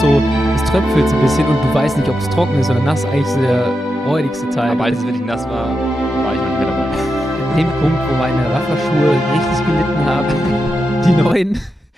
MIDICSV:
0, 0, Header, 1, 11, 480
1, 0, Start_track
1, 0, Key_signature, 1, "major"
1, 0, Tempo, 1077199
1, 862, Time_signature, 3, 2, 24, 8
1, 862, Tempo, 1123596
1, 2302, Key_signature, 0, "major"
1, 2302, Tempo, 1052632
1, 3262, Tempo, 1023891
1, 5093, End_track
2, 0, Start_track
2, 0, Title_t, "Flute"
2, 0, Program_c, 0, 73
2, 2298, Note_on_c, 0, 79, 52
2, 3242, Note_off_c, 0, 79, 0
2, 3261, Note_on_c, 0, 79, 41
2, 3746, Note_on_c, 0, 80, 53
2, 3753, Note_off_c, 0, 79, 0
2, 4705, Note_off_c, 0, 80, 0
2, 4708, Note_on_c, 0, 80, 51
2, 5093, Note_off_c, 0, 80, 0
2, 5093, End_track
3, 0, Start_track
3, 0, Title_t, "Oboe"
3, 0, Program_c, 1, 68
3, 0, Note_on_c, 1, 69, 48
3, 65, Note_off_c, 1, 69, 0
3, 134, Note_on_c, 1, 69, 44
3, 368, Note_off_c, 1, 69, 0
3, 371, Note_on_c, 1, 72, 49
3, 865, Note_on_c, 1, 71, 37
3, 871, Note_off_c, 1, 72, 0
3, 1339, Note_off_c, 1, 71, 0
3, 1342, Note_on_c, 1, 71, 37
3, 2145, Note_off_c, 1, 71, 0
3, 2304, Note_on_c, 1, 76, 42
3, 3246, Note_off_c, 1, 76, 0
3, 3262, Note_on_c, 1, 76, 48
3, 3746, Note_on_c, 1, 77, 46
3, 3753, Note_off_c, 1, 76, 0
3, 4703, Note_off_c, 1, 77, 0
3, 4706, Note_on_c, 1, 77, 56
3, 5093, Note_off_c, 1, 77, 0
3, 5093, End_track
4, 0, Start_track
4, 0, Title_t, "Violin section"
4, 0, Program_c, 2, 48
4, 0, Note_on_c, 2, 81, 99
4, 134, Note_on_c, 2, 79, 65
4, 137, Note_off_c, 2, 81, 0
4, 372, Note_on_c, 2, 78, 73
4, 373, Note_off_c, 2, 79, 0
4, 851, Note_off_c, 2, 78, 0
4, 864, Note_on_c, 2, 78, 64
4, 1331, Note_off_c, 2, 78, 0
4, 1337, Note_on_c, 2, 79, 44
4, 1820, Note_off_c, 2, 79, 0
4, 2297, Note_on_c, 2, 69, 66
4, 2762, Note_off_c, 2, 69, 0
4, 2780, Note_on_c, 2, 67, 47
4, 3255, Note_on_c, 2, 72, 60
4, 3261, Note_off_c, 2, 67, 0
4, 4225, Note_off_c, 2, 72, 0
4, 4227, Note_on_c, 2, 68, 51
4, 4464, Note_off_c, 2, 68, 0
4, 4468, Note_on_c, 2, 67, 51
4, 4702, Note_off_c, 2, 67, 0
4, 4703, Note_on_c, 2, 65, 44
4, 4943, Note_off_c, 2, 65, 0
4, 4947, Note_on_c, 2, 68, 53
4, 5093, Note_off_c, 2, 68, 0
4, 5093, End_track
5, 0, Start_track
5, 0, Title_t, "Viola section"
5, 0, Program_c, 3, 48
5, 0, Note_on_c, 3, 57, 51
5, 0, Note_on_c, 3, 64, 54
5, 373, Note_on_c, 3, 60, 47
5, 374, Note_off_c, 3, 64, 0
5, 860, Note_off_c, 3, 57, 0
5, 860, Note_on_c, 3, 55, 44
5, 860, Note_on_c, 3, 59, 40
5, 861, Note_off_c, 3, 60, 0
5, 2196, Note_off_c, 3, 55, 0
5, 2213, Note_off_c, 3, 59, 0
5, 2541, Note_on_c, 3, 72, 37
5, 2542, Note_on_c, 3, 67, 35
5, 3012, Note_off_c, 3, 72, 0
5, 3013, Note_off_c, 3, 67, 0
5, 3021, Note_on_c, 3, 72, 40
5, 3022, Note_on_c, 3, 67, 40
5, 3496, Note_off_c, 3, 72, 0
5, 3497, Note_off_c, 3, 67, 0
5, 3506, Note_on_c, 3, 67, 39
5, 3506, Note_on_c, 3, 72, 38
5, 3741, Note_off_c, 3, 67, 0
5, 3742, Note_off_c, 3, 72, 0
5, 3747, Note_on_c, 3, 68, 46
5, 3747, Note_on_c, 3, 72, 47
5, 3978, Note_off_c, 3, 68, 0
5, 3979, Note_off_c, 3, 72, 0
5, 3984, Note_on_c, 3, 68, 41
5, 3985, Note_on_c, 3, 72, 39
5, 4458, Note_off_c, 3, 68, 0
5, 4459, Note_off_c, 3, 72, 0
5, 4466, Note_on_c, 3, 68, 44
5, 4467, Note_on_c, 3, 72, 38
5, 4933, Note_off_c, 3, 68, 0
5, 4934, Note_off_c, 3, 72, 0
5, 4941, Note_on_c, 3, 68, 39
5, 4943, Note_on_c, 3, 72, 42
5, 5093, Note_off_c, 3, 68, 0
5, 5093, Note_off_c, 3, 72, 0
5, 5093, End_track
6, 0, Start_track
6, 0, Title_t, "Clarinet"
6, 0, Program_c, 4, 71
6, 0, Note_on_c, 4, 64, 50
6, 366, Note_on_c, 4, 62, 52
6, 373, Note_off_c, 4, 64, 0
6, 851, Note_off_c, 4, 62, 0
6, 853, Note_on_c, 4, 62, 42
6, 1326, Note_off_c, 4, 62, 0
6, 1333, Note_on_c, 4, 62, 37
6, 2140, Note_off_c, 4, 62, 0
6, 2300, Note_on_c, 4, 67, 48
6, 3243, Note_off_c, 4, 67, 0
6, 3258, Note_on_c, 4, 67, 46
6, 3734, Note_off_c, 4, 67, 0
6, 3739, Note_on_c, 4, 72, 48
6, 4685, Note_off_c, 4, 72, 0
6, 4703, Note_on_c, 4, 72, 53
6, 5093, Note_off_c, 4, 72, 0
6, 5093, End_track
7, 0, Start_track
7, 0, Title_t, "Cello section"
7, 0, Program_c, 5, 48
7, 0, Note_on_c, 5, 64, 53
7, 371, Note_on_c, 5, 66, 51
7, 373, Note_off_c, 5, 64, 0
7, 608, Note_off_c, 5, 66, 0
7, 615, Note_on_c, 5, 69, 46
7, 862, Note_off_c, 5, 69, 0
7, 863, Note_on_c, 5, 71, 46
7, 1819, Note_on_c, 5, 59, 53
7, 1822, Note_off_c, 5, 71, 0
7, 2284, Note_off_c, 5, 59, 0
7, 2301, Note_on_c, 5, 60, 73
7, 3022, Note_off_c, 5, 60, 0
7, 3024, Note_on_c, 5, 62, 59
7, 3231, Note_off_c, 5, 62, 0
7, 3234, Note_on_c, 5, 65, 43
7, 3264, Note_off_c, 5, 65, 0
7, 3265, Note_on_c, 5, 64, 66
7, 3744, Note_on_c, 5, 65, 81
7, 3748, Note_off_c, 5, 64, 0
7, 4468, Note_off_c, 5, 65, 0
7, 4468, Note_on_c, 5, 60, 65
7, 4703, Note_off_c, 5, 60, 0
7, 4707, Note_on_c, 5, 56, 58
7, 4944, Note_off_c, 5, 56, 0
7, 5093, End_track
8, 0, Start_track
8, 0, Title_t, "Violin section"
8, 0, Program_c, 6, 48
8, 0, Note_on_c, 6, 69, 56
8, 25, Note_on_c, 6, 57, 46
8, 141, Note_off_c, 6, 57, 0
8, 142, Note_on_c, 6, 61, 43
8, 259, Note_off_c, 6, 61, 0
8, 262, Note_on_c, 6, 64, 48
8, 373, Note_on_c, 6, 57, 41
8, 378, Note_off_c, 6, 64, 0
8, 485, Note_off_c, 6, 57, 0
8, 492, Note_on_c, 6, 60, 45
8, 614, Note_off_c, 6, 60, 0
8, 617, Note_on_c, 6, 62, 42
8, 731, Note_on_c, 6, 60, 38
8, 738, Note_off_c, 6, 62, 0
8, 849, Note_off_c, 6, 69, 0
8, 859, Note_off_c, 6, 60, 0
8, 863, Note_on_c, 6, 55, 40
8, 866, Note_on_c, 6, 71, 40
8, 975, Note_off_c, 6, 55, 0
8, 984, Note_on_c, 6, 59, 34
8, 1097, Note_on_c, 6, 62, 30
8, 1103, Note_off_c, 6, 59, 0
8, 1219, Note_off_c, 6, 62, 0
8, 1222, Note_on_c, 6, 59, 35
8, 1340, Note_on_c, 6, 55, 39
8, 1341, Note_off_c, 6, 59, 0
8, 1459, Note_off_c, 6, 55, 0
8, 1463, Note_on_c, 6, 59, 34
8, 1581, Note_off_c, 6, 59, 0
8, 1586, Note_on_c, 6, 62, 30
8, 1703, Note_off_c, 6, 62, 0
8, 1706, Note_on_c, 6, 59, 29
8, 1824, Note_off_c, 6, 59, 0
8, 1826, Note_on_c, 6, 55, 29
8, 1945, Note_off_c, 6, 55, 0
8, 1947, Note_on_c, 6, 59, 33
8, 2067, Note_off_c, 6, 59, 0
8, 2077, Note_on_c, 6, 62, 31
8, 2192, Note_off_c, 6, 62, 0
8, 2199, Note_off_c, 6, 71, 0
8, 2200, Note_on_c, 6, 59, 31
8, 2309, Note_off_c, 6, 59, 0
8, 2545, Note_on_c, 6, 72, 38
8, 2550, Note_on_c, 6, 76, 39
8, 3014, Note_off_c, 6, 72, 0
8, 3017, Note_off_c, 6, 76, 0
8, 3028, Note_on_c, 6, 76, 41
8, 3030, Note_on_c, 6, 72, 38
8, 3500, Note_off_c, 6, 76, 0
8, 3501, Note_off_c, 6, 72, 0
8, 3509, Note_on_c, 6, 72, 44
8, 3510, Note_on_c, 6, 76, 43
8, 3742, Note_off_c, 6, 72, 0
8, 3743, Note_off_c, 6, 76, 0
8, 3743, Note_on_c, 6, 77, 42
8, 3747, Note_on_c, 6, 72, 39
8, 3980, Note_off_c, 6, 77, 0
8, 3982, Note_off_c, 6, 72, 0
8, 3993, Note_on_c, 6, 72, 42
8, 3993, Note_on_c, 6, 77, 39
8, 4463, Note_off_c, 6, 72, 0
8, 4463, Note_off_c, 6, 77, 0
8, 4471, Note_on_c, 6, 72, 39
8, 4472, Note_on_c, 6, 77, 39
8, 4935, Note_off_c, 6, 77, 0
8, 4936, Note_off_c, 6, 72, 0
8, 4941, Note_on_c, 6, 77, 47
8, 4942, Note_on_c, 6, 72, 42
8, 5093, Note_off_c, 6, 72, 0
8, 5093, Note_off_c, 6, 77, 0
8, 5093, End_track
9, 0, Start_track
9, 0, Title_t, "French horn section"
9, 0, Program_c, 7, 60
9, 0, Note_on_c, 7, 57, 51
9, 0, Note_on_c, 7, 64, 46
9, 355, Note_off_c, 7, 64, 0
9, 362, Note_off_c, 7, 57, 0
9, 369, Note_on_c, 7, 62, 48
9, 372, Note_on_c, 7, 60, 47
9, 857, Note_on_c, 7, 59, 39
9, 861, Note_off_c, 7, 60, 0
9, 2141, Note_off_c, 7, 59, 0
9, 2157, Note_off_c, 7, 62, 0
9, 2304, Note_on_c, 7, 64, 45
9, 2308, Note_on_c, 7, 55, 47
9, 3729, Note_off_c, 7, 64, 0
9, 3731, Note_off_c, 7, 55, 0
9, 3751, Note_on_c, 7, 56, 44
9, 3751, Note_on_c, 7, 65, 51
9, 5093, Note_off_c, 7, 56, 0
9, 5093, Note_off_c, 7, 65, 0
9, 5093, End_track
10, 0, Start_track
10, 0, Title_t, "Bassoon"
10, 0, Program_c, 8, 70
10, 0, Note_on_c, 8, 57, 51
10, 295, Note_off_c, 8, 57, 0
10, 371, Note_on_c, 8, 57, 48
10, 850, Note_off_c, 8, 57, 0
10, 861, Note_on_c, 8, 55, 41
10, 1330, Note_off_c, 8, 55, 0
10, 1343, Note_on_c, 8, 55, 37
10, 2145, Note_off_c, 8, 55, 0
10, 2302, Note_on_c, 8, 55, 45
10, 3244, Note_off_c, 8, 55, 0
10, 3265, Note_on_c, 8, 55, 42
10, 3749, Note_on_c, 8, 53, 49
10, 3756, Note_off_c, 8, 55, 0
10, 4703, Note_off_c, 8, 53, 0
10, 4706, Note_on_c, 8, 53, 46
10, 5093, Note_off_c, 8, 53, 0
10, 5093, End_track
11, 0, Start_track
11, 0, Title_t, "Double bass section"
11, 0, Program_c, 10, 48
11, 0, Note_on_c, 10, 37, 61
11, 295, Note_off_c, 10, 37, 0
11, 376, Note_on_c, 10, 38, 48
11, 779, Note_off_c, 10, 38, 0
11, 863, Note_on_c, 10, 43, 47
11, 1261, Note_off_c, 10, 43, 0
11, 2300, Note_on_c, 10, 36, 49
11, 2725, Note_off_c, 10, 36, 0
11, 2782, Note_on_c, 10, 36, 51
11, 3205, Note_off_c, 10, 36, 0
11, 3264, Note_on_c, 10, 36, 48
11, 3691, Note_off_c, 10, 36, 0
11, 3744, Note_on_c, 10, 36, 52
11, 4171, Note_off_c, 10, 36, 0
11, 4226, Note_on_c, 10, 36, 53
11, 4650, Note_off_c, 10, 36, 0
11, 4702, Note_on_c, 10, 36, 48
11, 5093, Note_off_c, 10, 36, 0
11, 5093, End_track
0, 0, End_of_file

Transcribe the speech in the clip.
so, es tröpfelt so ein bisschen und du weißt nicht, ob es trocken ist oder nass. Eigentlich so der räudigste Teil. Aber als es wirklich nass war, war ich auch nicht mehr dabei. An dem Punkt, wo meine Rafferschuhe richtig gelitten haben, die neuen,